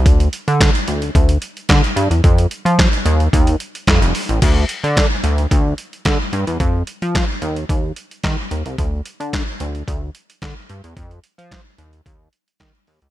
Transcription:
0.06 D2, kick, closed hi-hat
0.20 closed hi-hat
0.33 closed hi-hat
0.48 D3, closed hi-hat
0.61 kick, snare, clap, closed hi-hat
0.75 closed hi-hat
0.88 D2, closed hi-hat
1.02 closed hi-hat
1.15 D2, kick, closed hi-hat
1.29 closed hi-hat
1.42 closed hi-hat
1.57 closed hi-hat
1.69 D3, kick, snare, clap, closed hi-hat
1.84 closed hi-hat
1.96 G2, closed hi-hat
2.11 E2, closed hi-hat
2.24 F2, kick, closed hi-hat
2.38 closed hi-hat
2.51 closed hi-hat
2.65 F3, closed hi-hat
2.79 kick, snare, clap, closed hi-hat
2.93 closed hi-hat
3.05 D#2, closed hi-hat
3.20 closed hi-hat
3.33 D#2, kick, closed hi-hat
3.47 closed hi-hat
3.60 closed hi-hat
3.75 closed hi-hat
3.87 F2, kick, snare, clap, closed hi-hat
4.02 F1, closed hi-hat
4.15 open hi-hat
4.29 A1, closed hi-hat
4.42 D2, kick, closed hi-hat, crash
4.69 closed hi-hat
4.84 D3, closed hi-hat
4.97 kick, snare, clap, closed hi-hat
5.24 D2, closed hi-hat
5.38 closed hi-hat
5.51 D2, kick, closed hi-hat
5.78 closed hi-hat
5.93 closed hi-hat
6.05 D3, kick, snare, clap, closed hi-hat
6.33 G2, closed hi-hat
6.47 E2, closed hi-hat
6.60 F2, kick, closed hi-hat
6.87 closed hi-hat
7.02 F3, closed hi-hat
7.15 kick, snare, clap, closed hi-hat
7.42 D#2, closed hi-hat
7.56 closed hi-hat
7.69 D#2, kick, closed hi-hat
7.96 closed hi-hat
8.11 closed hi-hat
8.23 D#3, kick, snare, clap, closed hi-hat
8.51 D#2, closed hi-hat
8.66 C2, closed hi-hat
8.78 D2, kick, closed hi-hat
9.05 closed hi-hat
9.20 D3, closed hi-hat
9.33 kick, snare, clap, closed hi-hat
9.60 D2, closed hi-hat
9.75 closed hi-hat
9.88 D2, kick, closed hi-hat
10.15 closed hi-hat
10.30 closed hi-hat
10.42 D3, kick, snare, clap, closed hi-hat
10.69 G2, closed hi-hat
10.84 E2, closed hi-hat
10.97 F2, kick, closed hi-hat
11.11 closed hi-hat
11.24 closed hi-hat
11.38 F3, closed hi-hat
11.51 kick, snare, clap, closed hi-hat
11.78 D#2, closed hi-hat
11.93 closed hi-hat
12.06 D#2, kick, closed hi-hat
12.33 closed hi-hat
12.48 closed hi-hat
12.60 D#3, kick, snare, clap, closed hi-hat
12.75 closed hi-hat
12.87 D#2, open hi-hat
13.02 C#2, closed hi-hat

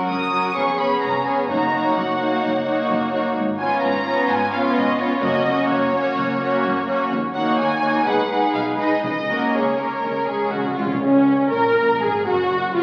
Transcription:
Already playing: F#3 C#4 F#4 A#4
0.09 F#1 F#2 D#6
0.33 F#3 C#4 F#4 A#4
0.56 F1 F2 B3 C#4 G#4 C#5 C#6
0.79 B3 C#4 G#4 C#5 B5
1.02 F1 F2 A#5
1.25 B3 C#4 G#4 C#5 G#5
1.49 F#1 F#2 A#3 D#4 F#4 C#5 A#5
1.71 A#3 D#4 F#4 C#5
1.95 F#1 F#2 F#5
2.19 A#3 D#4 F#4 C#5
2.42 F#1 F#2
2.66 A#3 D#4 F#4 C#5
2.89 F#1 F#2
3.13 A#3 D#4 F#4 C#5
3.36 G#1 G#2
3.58 B3 C#4 F4 C#5 G#5
3.82 G#1 G#2 A#5
4.05 B3 C#4 F4 C#5
4.28 G#1 G#2 G#5
4.53 B3 C#4 F4 C#5 F5
4.75 G#1 G#2 D#5
4.99 B3 C#4 F4 C#5
5.22 F#1 F#2 A#3 C#4 F#4 C#5 D#5
5.47 A#3 C#4 F#4 C#5
5.69 F#1 F#2 C#5
5.94 A#3 C#4 F#4 C#5
6.16 F#1 F#2
6.41 A#3 C#4 F#4 C#5
6.64 F#1 F#2
6.88 A#3 C#4 F#4 C#5
7.11 D#2
7.35 A#3 D#4 F#4 C#5 F#5
7.59 D#2 G#5
7.82 A#3 D#4 F#4 C#5
8.05 B1 B2 G#3 D#4 G#4 B4 F#5
8.29 G#3 D#4 G#4 B4
8.54 B1 B2 F5
8.77 G#3 D#4 G#4 B4 D#5
9.03 C#2 C#3 D#5
9.29 A#3 C#4 F#4 A#4
9.53 C#2 C#3 G#4 C#5
9.78 A#3 C#4 A#4
10.04 C#2 C#3 G#3 C#4
10.11 C#3
10.18 C#3
10.26 C#3 G#3 C#4 G#4
10.34 C#3
10.42 C#3
10.49 C#3 F#4
10.54 C#2 C#3
10.64 C#3
10.71 C#3
10.76 C#3 G#3 C#4 F4
10.86 C#3
10.94 C#3
11.02 C#2 C#4
11.51 A#1 A#2 A#4
12.01 G#1 G#2 G#4
12.25 F#1 F#2 F#4
12.75 F1 F2 F4

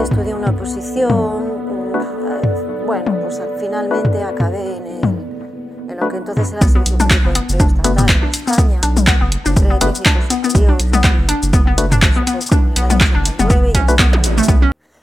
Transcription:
Already playing: F#1 B3 A4, impact
0.11 D5, mid tom
0.22 A1
0.47 mid tom
0.96 B1
1.10 mid tom, high tom
1.34 F#1
1.59 F#1
1.94 F#1 A3 D4 F#4 B4
2.43 mid tom
2.68 B1
2.93 B1
3.07 high tom
3.31 F#1
3.56 F#1
3.91 A3 D4 F#4 B4
4.05 mid tom
4.16 A1
4.40 mid tom
4.89 B1
5.03 mid tom, high tom
5.28 F#1
5.52 F#1
5.88 B1
6.02 A3 D4 F#4 B4
6.37 A1, mid tom
6.61 B1 B3, kick, shaker
6.75 B3
6.86 B1, closed hi-hat, shaker
7.00 D4, high tom, shaker
7.11 kick, clap, shaker
7.24 F#1 B3
7.35 B3, closed hi-hat
7.49 F#1, shaker
7.60 D4, kick, shaker
7.84 A3 B3 D4 F#4 B4, closed hi-hat, shaker
7.98 B3, mid tom, shaker
8.09 A1, kick, clap, shaker
8.23 D4
8.34 closed hi-hat, shaker
8.47 B3, shaker
8.53 shaker
8.58 B3, kick, shaker
8.83 B1 D4, closed hi-hat, shaker
8.97 high tom, shaker
9.07 B3, kick, clap, shaker
9.21 F#1 B3
9.32 closed hi-hat
9.46 F#1 D4, shaker
9.56 kick, shaker
9.70 B3
9.81 F#1 A3 B3 D4 F#4 B4, closed hi-hat, shaker
9.95 shaker
10.06 D4, kick, clap, shaker
10.30 B3, closed hi-hat, shaker
10.44 B3, shaker
10.50 shaker
10.55 B1, kick, shaker
10.69 D4
10.79 B1, closed hi-hat, shaker
10.93 B3, high tom, shaker
11.04 B3, kick, clap, shaker
11.18 F#1
11.29 D4, closed hi-hat
11.43 F#1, shaker
11.53 B3, kick, shaker
11.67 B3
11.78 A3 D4 F#4 B4, closed hi-hat, shaker
11.92 D4, mid tom, shaker
12.02 A1, kick, clap, shaker
12.16 B3
12.27 B3, closed hi-hat, shaker
12.41 shaker
12.46 shaker
12.52 D4, kick, shaker
12.76 B1 B3, closed hi-hat, shaker
12.90 B3, high tom, shaker
13.01 kick, clap, shaker
13.15 F#1 D4
13.25 closed hi-hat, shaker
13.39 F#1 B3, high tom, shaker
13.50 B3, kick, shaker
13.75 B1 C#4, kick, closed hi-hat, shaker
13.88 A3 D4 F#4 B4, shaker
13.99 B3, kick, clap, shaker
14.13 zap
14.24 A1, closed hi-hat, shaker
14.38 A3, shaker
14.43 shaker
14.48 B1 B3, kick, shaker
14.62 C#4

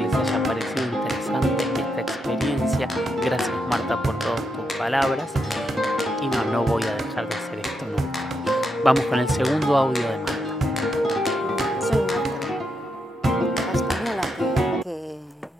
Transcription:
Already playing: F#3 A#3 C#4 F#4
0.12 G#2 C3 D#3 G#3 C4 G#4, cajon bass
0.28 clap
0.45 D#3 G#3 C4 G#4, cajon slap
0.61 clap
0.77 muted nylon-string guitar stroke, clap
0.92 D#3 G#3 C4 G#4
1.10 cajon slap, clap
1.26 D#3 G#3 C4 G#4, cajon slap
1.42 A#2 F3 C4 C#4 F4, cajon bass
1.59 clap
1.75 F3 C4 C#4 F4, cajon slap
1.92 cajon slap
2.08 muted nylon-string guitar stroke, clap
2.24 F3 A3 C4 F4, cajon slap
2.41 D#4, cajon bass, clap
2.57 F3 A3 C4 F4, cajon bass
2.73 F2, cajon bass
2.90 clap
2.96 A#4
3.06 A#3, cajon slap
3.17 A4
3.23 F3, cajon slap, clap
3.39 F#4, cajon slap, clap
3.47 F4
3.72 D#4, cajon slap, clap
3.82 C#4
3.89 F4, cajon slap
4.04 G#2, cajon bass
4.21 clap
4.37 D#4, cajon slap
4.54 D#3, cajon slap
4.70 cajon slap, clap
5.02 G4, cajon slap, clap
5.19 G#4, cajon slap
5.34 G#2 C4, cajon bass
5.44 D#4
5.51 clap
5.56 D5
5.69 cajon slap
5.77 C5
5.84 D#3, cajon slap, clap
5.98 A#4, clap
6.06 G#4
6.31 A#2 G4, cajon slap, clap
6.40 F4
6.47 C3 G#4, cajon slap
6.67 C#3 D#4, cajon bass
6.82 clap
6.99 D#4, cajon slap
7.16 F3
7.31 clap
7.64 C#3, cajon slap, clap
7.81 D#3
7.98 F2, cajon bass
8.14 clap
8.31 cajon slap
8.46 A#2 C5, cajon slap, clap
8.63 A#4, cajon slap, clap
8.96 C4, cajon slap, clap
9.13 A4, cajon slap
9.29 G#2 A#4, cajon bass
9.45 clap
9.62 G#4, cajon slap
9.80 D#3
9.95 cajon slap, clap
10.28 D#4, cajon slap, clap
10.44 F4, cajon slap
10.61 G#2 D#3 C4 D#4, cajon bass
10.77 clap
10.83 A#4
10.93 D#4, cajon slap
11.05 G#4
11.10 D#3, clap
11.16 G4
11.26 F4, clap
11.49 G4
11.59 A#2 G#4, cajon slap, clap
11.76 C3, cajon slap
11.82 A#4
11.91 C#3 A#4, cajon bass
12.09 clap
12.16 G#4
12.25 C#3, cajon slap
12.42 D#3, cajon slap, clap
12.49 F#4
12.60 F4
13.23 F2 A#2 F3 A#3 C4 F4, cajon bass
13.40 F3 A#3 C4 F4, cajon slap
13.57 F3 A#3 C4 F4, cajon slap, clap
13.73 F3 A#3 C4 F4, cajon bass
13.90 muted nylon-string guitar stroke, cajon bass, cajon slap, clap
14.06 clap
14.23 cajon slap, clap
14.39 F3 A#3 C4 F4, cajon slap
14.56 F#2 C#3 F#3 A#3 C#4 F#4, cajon bass
14.72 F#3 A#3 C#4 F#4

